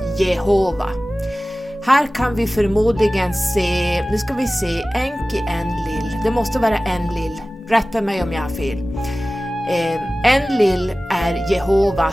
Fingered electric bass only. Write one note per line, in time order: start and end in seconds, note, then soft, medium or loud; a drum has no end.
0.00 0.60 A1 medium
0.71 1.03 G#1 medium
1.08 1.27 A1 medium
2.21 2.52 A#1 medium
2.59 2.90 A#1 medium
2.96 3.71 B1 loud
3.71 4.02 C#2 medium
4.09 4.28 B1 medium
4.46 4.77 A1 medium
4.84 5.03 B1 medium
5.21 5.59 A#1 loud
5.59 5.90 G#1 medium
5.96 6.60 A1 loud
6.71 7.08 G#1 medium
7.08 7.27 A1 medium
8.21 8.52 B1 medium
8.58 8.90 A#1 medium
8.96 9.28 B1 medium
10.09 10.40 A1 medium
10.46 muted fingered electric bass stroke soft
10.69 11.01 F#1 medium
11.21 11.85 A#1 medium
11.96 12.11 A1 medium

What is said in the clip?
Jehova. Här kan vi förmodligen se, nu ska vi se, Enki Enlil, det måste vara Enlil, rätta mig om jag har fel. Eh, Enlil är Jehova